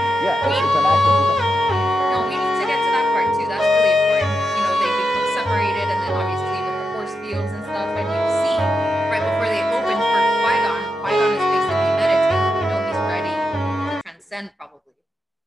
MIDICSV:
0, 0, Header, 1, 4, 480
1, 0, Start_track
1, 0, Tempo, 627615
1, 329, Time_signature, 3, 2, 24, 8
1, 5127, Tempo, 620476
1, 10781, End_track
2, 0, Start_track
2, 0, Title_t, "Sarangi"
2, 0, Program_c, 0, 110
2, 0, Note_on_c, 0, 70, 84
2, 344, Note_on_c, 0, 73, 98
2, 355, Note_off_c, 0, 70, 0
2, 1064, Note_on_c, 0, 70, 84
2, 1076, Note_off_c, 0, 73, 0
2, 1307, Note_on_c, 0, 66, 82
2, 1318, Note_off_c, 0, 70, 0
2, 1771, Note_off_c, 0, 66, 0
2, 1776, Note_on_c, 0, 66, 79
2, 2019, Note_on_c, 0, 70, 85
2, 2031, Note_off_c, 0, 66, 0
2, 2497, Note_off_c, 0, 70, 0
2, 2746, Note_on_c, 0, 75, 93
2, 3223, Note_on_c, 0, 73, 94
2, 3234, Note_off_c, 0, 75, 0
2, 3704, Note_on_c, 0, 71, 90
2, 3715, Note_off_c, 0, 73, 0
2, 4178, Note_off_c, 0, 71, 0
2, 4183, Note_on_c, 0, 70, 77
2, 4655, Note_on_c, 0, 66, 72
2, 4667, Note_off_c, 0, 70, 0
2, 5373, Note_off_c, 0, 66, 0
2, 5858, Note_on_c, 0, 63, 68
2, 6108, Note_off_c, 0, 63, 0
2, 6108, Note_on_c, 0, 63, 80
2, 6193, Note_off_c, 0, 63, 0
2, 6193, Note_on_c, 0, 64, 80
2, 6582, Note_on_c, 0, 63, 75
2, 6593, Note_off_c, 0, 64, 0
2, 7063, Note_on_c, 0, 64, 80
2, 7075, Note_off_c, 0, 63, 0
2, 7541, Note_off_c, 0, 64, 0
2, 7548, Note_on_c, 0, 66, 91
2, 7655, Note_off_c, 0, 66, 0
2, 7662, Note_on_c, 0, 70, 94
2, 8349, Note_off_c, 0, 70, 0
2, 8512, Note_on_c, 0, 68, 94
2, 8729, Note_off_c, 0, 68, 0
2, 8750, Note_on_c, 0, 66, 83
2, 8930, Note_off_c, 0, 66, 0
2, 8930, Note_on_c, 0, 66, 68
2, 8987, Note_on_c, 0, 64, 85
2, 8999, Note_off_c, 0, 66, 0
2, 9218, Note_off_c, 0, 64, 0
2, 9222, Note_on_c, 0, 64, 87
2, 9464, Note_on_c, 0, 66, 88
2, 9476, Note_off_c, 0, 64, 0
2, 9646, Note_off_c, 0, 66, 0
2, 9646, Note_on_c, 0, 66, 59
2, 9705, Note_on_c, 0, 64, 81
2, 9716, Note_off_c, 0, 66, 0
2, 9948, Note_on_c, 0, 63, 74
2, 9959, Note_off_c, 0, 64, 0
2, 10416, Note_on_c, 0, 61, 71
2, 10427, Note_off_c, 0, 63, 0
2, 10781, Note_off_c, 0, 61, 0
2, 10781, End_track
3, 0, Start_track
3, 0, Title_t, "Tanpura"
3, 0, Program_c, 1, 104
3, 0, Note_on_c, 1, 37, 56
3, 0, Note_on_c, 1, 42, 56
3, 0, Note_on_c, 1, 49, 57
3, 267, Note_off_c, 1, 37, 0
3, 270, Note_on_c, 1, 37, 58
3, 720, Note_off_c, 1, 42, 0
3, 720, Note_on_c, 1, 42, 55
3, 1172, Note_off_c, 1, 49, 0
3, 1175, Note_on_c, 1, 49, 59
3, 1634, Note_off_c, 1, 49, 0
3, 1634, Note_on_c, 1, 49, 57
3, 2094, Note_off_c, 1, 37, 0
3, 2097, Note_on_c, 1, 37, 60
3, 2540, Note_off_c, 1, 42, 0
3, 2543, Note_on_c, 1, 42, 60
3, 3007, Note_off_c, 1, 49, 0
3, 3007, Note_on_c, 1, 49, 54
3, 3451, Note_off_c, 1, 49, 0
3, 3451, Note_on_c, 1, 49, 57
3, 3911, Note_off_c, 1, 37, 0
3, 3914, Note_on_c, 1, 37, 53
3, 4371, Note_off_c, 1, 42, 0
3, 4374, Note_on_c, 1, 42, 53
3, 4833, Note_off_c, 1, 49, 0
3, 4833, Note_on_c, 1, 49, 53
3, 5280, Note_off_c, 1, 49, 0
3, 5280, Note_on_c, 1, 49, 53
3, 5735, Note_off_c, 1, 37, 0
3, 5739, Note_on_c, 1, 37, 57
3, 6195, Note_off_c, 1, 42, 0
3, 6198, Note_on_c, 1, 42, 58
3, 6657, Note_off_c, 1, 49, 0
3, 6657, Note_on_c, 1, 49, 58
3, 7114, Note_off_c, 1, 49, 0
3, 7114, Note_on_c, 1, 49, 57
3, 7567, Note_off_c, 1, 37, 0
3, 7570, Note_on_c, 1, 37, 56
3, 8033, Note_off_c, 1, 42, 0
3, 8036, Note_on_c, 1, 42, 62
3, 8490, Note_off_c, 1, 49, 0
3, 8490, Note_on_c, 1, 49, 59
3, 8938, Note_off_c, 1, 49, 0
3, 8938, Note_on_c, 1, 49, 58
3, 9393, Note_off_c, 1, 37, 0
3, 9396, Note_on_c, 1, 37, 57
3, 9842, Note_off_c, 1, 42, 0
3, 9846, Note_on_c, 1, 42, 55
3, 10295, Note_off_c, 1, 49, 0
3, 10295, Note_on_c, 1, 49, 55
3, 10404, Note_off_c, 1, 42, 0
3, 10404, Note_on_c, 1, 42, 55
3, 10781, Note_off_c, 1, 37, 0
3, 10781, Note_off_c, 1, 42, 0
3, 10781, Note_off_c, 1, 49, 0
3, 10781, End_track
4, 0, Start_track
4, 0, Title_t, "Tabla"
4, 83, Note_on_c, 9, 60, 57
4, 160, Note_off_c, 9, 60, 0
4, 320, Note_on_c, 9, 60, 73
4, 320, Note_on_c, 9, 64, 65
4, 397, Note_off_c, 9, 60, 0
4, 397, Note_off_c, 9, 64, 0
4, 564, Note_on_c, 9, 62, 59
4, 641, Note_off_c, 9, 62, 0
4, 684, Note_on_c, 9, 64, 53
4, 761, Note_off_c, 9, 64, 0
4, 800, Note_on_c, 9, 60, 66
4, 800, Note_on_c, 9, 64, 60
4, 877, Note_off_c, 9, 60, 0
4, 877, Note_off_c, 9, 64, 0
4, 1045, Note_on_c, 9, 64, 53
4, 1122, Note_off_c, 9, 64, 0
4, 1291, Note_on_c, 9, 63, 67
4, 1291, Note_on_c, 9, 64, 64
4, 1367, Note_off_c, 9, 63, 0
4, 1367, Note_off_c, 9, 64, 0
4, 1531, Note_on_c, 9, 60, 57
4, 1608, Note_off_c, 9, 60, 0
4, 1654, Note_on_c, 9, 37, 55
4, 1731, Note_off_c, 9, 37, 0
4, 1775, Note_on_c, 9, 60, 67
4, 1851, Note_off_c, 9, 60, 0
4, 2254, Note_on_c, 9, 62, 68
4, 2331, Note_off_c, 9, 62, 0
4, 2379, Note_on_c, 9, 62, 58
4, 2455, Note_off_c, 9, 62, 0
4, 2498, Note_on_c, 9, 37, 59
4, 2574, Note_off_c, 9, 37, 0
4, 2619, Note_on_c, 9, 62, 59
4, 2695, Note_off_c, 9, 62, 0
4, 2739, Note_on_c, 9, 63, 68
4, 2816, Note_off_c, 9, 63, 0
4, 3219, Note_on_c, 9, 60, 73
4, 3219, Note_on_c, 9, 64, 63
4, 3296, Note_off_c, 9, 60, 0
4, 3296, Note_off_c, 9, 64, 0
4, 3693, Note_on_c, 9, 62, 69
4, 3770, Note_off_c, 9, 62, 0
4, 3815, Note_on_c, 9, 62, 56
4, 3892, Note_off_c, 9, 62, 0
4, 3932, Note_on_c, 9, 37, 57
4, 4008, Note_off_c, 9, 37, 0
4, 4049, Note_on_c, 9, 62, 59
4, 4126, Note_off_c, 9, 62, 0
4, 4171, Note_on_c, 9, 60, 64
4, 4171, Note_on_c, 9, 64, 57
4, 4247, Note_off_c, 9, 60, 0
4, 4247, Note_off_c, 9, 64, 0
4, 4410, Note_on_c, 9, 64, 50
4, 4487, Note_off_c, 9, 64, 0
4, 4648, Note_on_c, 9, 63, 94
4, 4648, Note_on_c, 9, 64, 87
4, 4724, Note_off_c, 9, 63, 0
4, 4724, Note_off_c, 9, 64, 0
4, 5125, Note_on_c, 9, 60, 71
4, 5202, Note_off_c, 9, 60, 0
4, 5608, Note_on_c, 9, 63, 70
4, 5608, Note_on_c, 9, 64, 60
4, 5685, Note_off_c, 9, 63, 0
4, 5685, Note_off_c, 9, 64, 0
4, 5851, Note_on_c, 9, 60, 55
4, 5929, Note_off_c, 9, 60, 0
4, 6091, Note_on_c, 9, 60, 73
4, 6091, Note_on_c, 9, 64, 60
4, 6168, Note_off_c, 9, 60, 0
4, 6168, Note_off_c, 9, 64, 0
4, 6339, Note_on_c, 9, 62, 59
4, 6417, Note_off_c, 9, 62, 0
4, 6580, Note_on_c, 9, 60, 67
4, 6580, Note_on_c, 9, 64, 59
4, 6657, Note_off_c, 9, 60, 0
4, 6657, Note_off_c, 9, 64, 0
4, 6821, Note_on_c, 9, 64, 47
4, 6899, Note_off_c, 9, 64, 0
4, 7061, Note_on_c, 9, 63, 70
4, 7061, Note_on_c, 9, 64, 64
4, 7138, Note_off_c, 9, 63, 0
4, 7138, Note_off_c, 9, 64, 0
4, 7539, Note_on_c, 9, 60, 67
4, 7616, Note_off_c, 9, 60, 0
4, 8019, Note_on_c, 9, 60, 69
4, 8097, Note_off_c, 9, 60, 0
4, 8498, Note_on_c, 9, 63, 69
4, 8575, Note_off_c, 9, 63, 0
4, 8976, Note_on_c, 9, 60, 74
4, 8976, Note_on_c, 9, 64, 65
4, 9053, Note_off_c, 9, 60, 0
4, 9053, Note_off_c, 9, 64, 0
4, 9457, Note_on_c, 9, 60, 68
4, 9457, Note_on_c, 9, 64, 58
4, 9535, Note_off_c, 9, 60, 0
4, 9535, Note_off_c, 9, 64, 0
4, 9695, Note_on_c, 9, 64, 51
4, 9772, Note_off_c, 9, 64, 0
4, 9935, Note_on_c, 9, 60, 64
4, 9935, Note_on_c, 9, 64, 61
4, 10013, Note_off_c, 9, 60, 0
4, 10013, Note_off_c, 9, 64, 0
4, 10171, Note_on_c, 9, 62, 55
4, 10248, Note_off_c, 9, 62, 0
4, 10408, Note_on_c, 9, 63, 96
4, 10408, Note_on_c, 9, 64, 83
4, 10485, Note_off_c, 9, 63, 0
4, 10485, Note_off_c, 9, 64, 0
4, 10781, End_track
0, 0, End_of_file